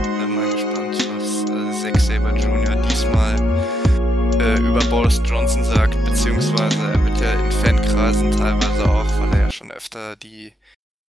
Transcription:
<<
  \new Staff \with { instrumentName = "Synth texture" } { \time 4/4 \key aes \mixolydian \tempo 4 = 126 <aes' ges'' c'''>1 | <bes' aes'' des'''>1~ | <bes' aes'' des'''>1 | <aes' ges'' c'''>1~ |
<aes' ges'' c'''>1 | }
  \new Staff \with { instrumentName = "Ambient pad" } { \time 4/4 \key aes \mixolydian <aes ees' ges' c''>1 | <bes f' aes' des''>1~ | <bes f' aes' des''>1 | <aes ees' ges' c''>1~ |
<aes ees' ges' c''>1 | }
  \new Staff \with { instrumentName = "808-style bass" } { \clef bass \time 4/4 \key aes \mixolydian r1 | bes,,2~ bes,,8 bes,,8. f,16 r8 | bes,,2~ bes,,8 bes,,4. | aes,,4~ aes,,16 ees4~ ees16 aes,,4. |
aes,,2~ aes,,8 aes,,4 aes,,8 | }
  \new DrumStaff \with { instrumentName = "Drums" } \drummode { \time 4/4 hh4 hh8 hh8 <hh sn>4 hh4 | <hh bd>4 hh8 hh8 <hh sn>8 bd8 hh4 | <hh bd>4 hh8 hh8 <hh sn>8 bd8 hh4 | <hh bd>4 hh8 hh8 <hh sn>8 bd8 hh4 |
<hh bd>4 hh8 hh8 <hh sn>8 bd8 hh8 bd8 | }
>>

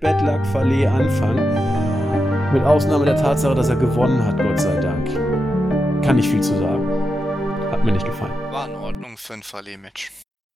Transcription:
<<
  \new Staff \with { instrumentName = "Grand piano" } { \time 4/4 \key g \minor \tempo 4 = 159 <g' g''>8 <bes bes'>4 <bes bes'>4 <c' c''>4 <d' d''>8 | <g' g''>8 <ees' ees''>4 <d' d''>8 <bes bes'>4 <d' d''>4 | <ees' ees''>8 <a a'>4 <a a'>4 <bes bes'>4 <c' c''>8 | <d' d''>8 <c' c''>4 <bes bes'>8 <a a'>4 <d' d''>4 |
d'2. r4 | r1 | }
  \new Staff \with { instrumentName = "Analog synth pad" } { \clef bass \time 4/4 \key g \minor << { <g g'>1~ | <g g'>1~ | <g g'>1 | <a fis'>1 |
<g g' bes' d''>1~ | <g g' bes' d''>1 | } \\ { <g, bes,>1~ | <g, bes,>1 | <ees, ees>1 | <d, d>1 |
r1 | r1 | } >> }
  \new Staff \with { instrumentName = "Synth keys" } { \clef bass \time 4/4 \key g \minor g,4. g,8 g,8 d8 g,8 bes8 | g,4. g,8 g,8 d8 g,8 d'8 | ees4. ees8 ees8 g8 ees8 ees''8 | d4. d8 d8 fis8 d8 d''8 |
<d g bes d'>1~ | <d g bes d'>1 | }
>>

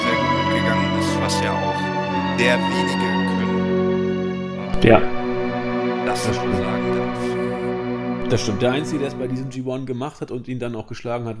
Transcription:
<<
  \new Staff \with { instrumentName = "Violin section" } { \time 4/4 \key b \minor \tempo 4 = 48 b''4 a''4 ais''4 cis''4 | d''1 | }
  \new Staff \with { instrumentName = "Violin section" } { \time 4/4 \key b \minor cis''4 b'8 d''8 cis''8 b'8 ais'8 r8 | <fis' b'>1 | }
  \new Staff \with { instrumentName = "Viola section" } { \time 4/4 \key b \minor << { e'4 d'8 fis'8 e'8 fis'8 fis'8. r16 | b1 | } \\ { d'4 d'4 cis'4 ais8. r16 | fis1 | } >> }
  \new Staff \with { instrumentName = "Cello section" } { \clef bass \time 4/4 \key b \minor fis,2 fis,4.~ fis,16 r16 | b,1 | }
  \new Staff \with { instrumentName = "Double bass section" } { \clef bass \time 4/4 \key b \minor fis,,2 fis,,4.~ fis,,16 r16 | b,,1 | }
>>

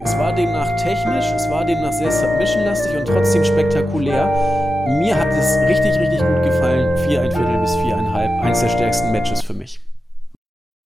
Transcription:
<<
  \new Staff \with { instrumentName = "Flute" } { \time 3/4 \key f \mixolydian \tempo 4 = 58 f''2 ees''8. d''16 | bes'8. r16 g''8. f''16 ees''4 | c''4 a''8. g''16 f''4 | }
  \new Staff \with { instrumentName = "Harp" } { \time 3/4 \key f \mixolydian <a,, f'>4 <ees' f' c''>4 <bes,, d' f' bes'>4 | g,,4 <d' g' bes'>4 <c, ees' g' bes'>4 | f,4 <ees' f' a'>4 <bes,, d' f' bes'>4 | }
>>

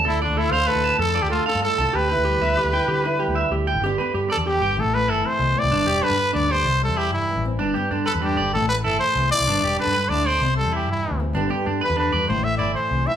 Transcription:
<<
  \new Staff \with { instrumentName = "Trumpet" } { \time 12/8 \key g \mixolydian \tempo 4. = 128 e'8 d'8 e'8 c''8 b'4 a'8. g'16 f'8 a'8 a'4 | b'1~ b'4 r4 | r4. a'8 g'4 a'8 b'8 a'8 c''4 d''8~ | d''4 b'4 d''8 c''4 a'8 g'8 e'4 r8 |
r4. a'8 g'4 a'8 b'8 a'8 c''4 d''8~ | d''4 b'4 d''8 c''4 a'8 g'8 e'4 r8 | r4. b'8 b'4 c''8 e''8 d''8 c''4 e''8 | }
  \new Staff \with { instrumentName = "Clean electric guitar" } { \time 12/8 \key g \mixolydian a'8 d''8 a'8 f''8 a'8 a''8 a'8 d''8 a'8 f''8 a'8 a''8 | g'8 b'8 g'8 e''8 g'8 g''8 g'8 b'8 g'8 e''8 g'8 g''8 | g'8 b'8 g'8 d''8 g'8 g''8 r4 e'8 r4. | d'8 g'8 d'8 b'8 d'8 d''8 r4 e'8 r4. |
d'8 g'8 d'8 b'8 d'8 d''8 r4 e'8 r4. | d'8 g'8 d'8 b'8 d'8 d''8 r4 e'8 r4. | d'8 g'8 d'8 b'8 d'8 d''8 r4 e'8 r4. | }
  \new Staff \with { instrumentName = "Nylon-string guitar" } { \clef bass \time 12/8 \key g \mixolydian << { r8 f'4 d'2 f'4 d'4 f'8 | r8 e'4 b4 e'4 e'2 e'8 | <d b d' g'>8 b2~ b8 r8 a2~ a8 | r8 g2 g'8 r8 g2 c'8 |
r8 b2 d'8 r8 a2 e'8 | r2. r8 g2 c'8 | <d b d' g'>8 b2~ b8 r8 a2 e'8 | } \\ { d4 a4 a,4 d4 a4 a,4 | d4 g4 d4 d4 g4 d4~ | d4 d8 e,8 f,8 g,8 a,4 e8 c8 b,8 a,8 | g,4 d4 g,4 c4 e4 g,4 |
g,4 d4 g,4 a,4 e4 e,4 | g,4 d8 g,8 a,8 b,8 c4 e4 g,4 | g,4 d8 e,8 f,8 g,8 a,4 e4 e,4 | } >> }
  \new Staff \with { instrumentName = "Fingered electric bass" } { \clef bass \time 12/8 \key g \mixolydian d,8. d,8. d,8 r16 d,8 r16 f,8. d,8 r8 g,8 r16 c,16 r16 | d,8. d,8. d,8 r16 d,8 r16 d4~ d16 d,8 r16 d,8. aes,,16 | g,,8 r8 g,8 r16 e,8. g,,8 a,,16 a,,8. g,,8 r8 c,8 r16 c,16 | g,,8 e,,8 r16 g,8. d,4 c,8. e,8. g,8. a,,8. |
g,,8 r8 g,8 r16 e,8. g,,8 a,,16 a,,8. g,,8 r8 c,8 r16 c,16 | g,,8 e,,8 r16 g,8. d,4 c,8. e,8. g,8. d,8. | g,,8 r8 g,8 r16 e,8. e,8 a,,16 a,,8. g,,8 r8 c,8 r8 | }
>>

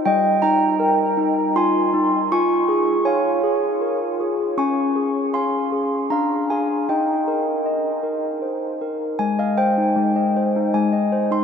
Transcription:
\new Staff \with { instrumentName = "Handbells" } { \time 3/4 \key aes \major \tempo 4 = 79 << { <ees'' g''>8 <g'' bes''>4. <aes'' c'''>4 | <aes'' des'''>4 <f'' aes''>4. r8 | <aes'' des'''>4 <aes'' c'''>4 <f'' bes''>8 <f'' aes''>8 | <ees'' g''>2 r4 |
aes''16 f''16 g''4. aes''8. c'''16 | } \\ { g8 ees'8 bes'8 ees'8 f'8 ees'8 | f'8 aes'8 des''8 aes'8 bes'8 aes'8 | des'8 aes'8 f''8 aes'8 d'8 aes'8 | ees'8 bes'8 ees''8 bes'8 c''8 bes'8 |
aes16 ees''16 c''16 ees'16 aes16 ees''16 c''16 ees'16 aes16 ees''16 c''16 ees'16 | } >> }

